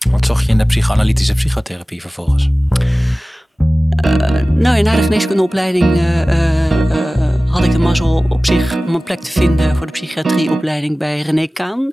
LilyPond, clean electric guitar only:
\new Staff \with { instrumentName = "Clean electric guitar" } { \time 4/4 \key ees \minor \tempo 4 = 68 r1 | r8 <ges bes ees'>16 <ges bes ees'>16 r8 <ges bes ees'>16 <ges bes ees'>16 r8 <ges bes ees'>16 r8. <ges bes ees'>16 <ges bes ees'>16 | r8 <fis b dis'>16 <fis b dis'>16 r8 <fis b dis'>16 <fis b dis'>16 r8 <fis b dis'>16 <fis b dis'>16 r8 <fis b dis'>16 <fis b dis'>16 | }